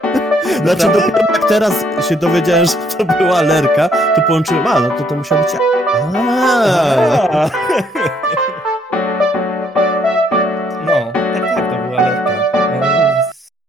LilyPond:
<<
  \new Staff \with { instrumentName = "Analog synth lead" } { \time 4/4 \key d \mixolydian \tempo 4 = 108 r8 d''16 r8. d''8 e''8 d''16 r8. d''16 r16 | r8 e''16 r8. fis''8 d''8 d''16 r16 e''8. r16 | r8 d''16 r8. d''8 b'8 d''16 r8. c''16 r16 | r8 a'16 r8. b'8 r16 c''16 r16 d''16 c''16 r16 a'16 r16 |
r8 d''16 r8. d''8 e''8 d''16 r8. d''16 r16 | r8 e''16 r8. fis''8 d''8 d''16 r16 e''8. r16 | }
  \new Staff \with { instrumentName = "Grand piano" } { \time 4/4 \key d \mixolydian <a d' fis'>8 r16 <a d' fis'>8 r16 <a d' fis'>8 r16 <a d' e'>8 r16 <a d' fis'>8. r16 | <a d' fis'>8 r16 <a d' fis'>8 r16 <a d' fis'>8 r16 <a d' fis'>8 r16 <a d' fis'>8. r16 | <g b fis'>8 r16 <g b d'>8 r16 <g b fis'>8 r16 <g b fis'>8 r16 <g b fis'>8 <a c' g'>8~ | <a c' g'>8 r16 <a c' g'>8 r16 <a c' g'>8 r16 <a c' e'>8 r16 <a c' d'>8. r16 |
<fis a d' fis'>8 r16 <fis a d' fis'>8 r16 <fis a d' fis'>8. r16 <fis a d' fis'>4 r8 | <fis a d' fis'>8 r16 <fis a d' fis'>8 r16 <fis a d' fis'>8. r16 <fis a d' fis'>4 r8 | }
>>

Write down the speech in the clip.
Znaczy, dopiero jak teraz się dowiedziałem, że to była Lerka, to połączyłem, a no to to musiał być ja. A. No, tak, tak, to była Lerka. E,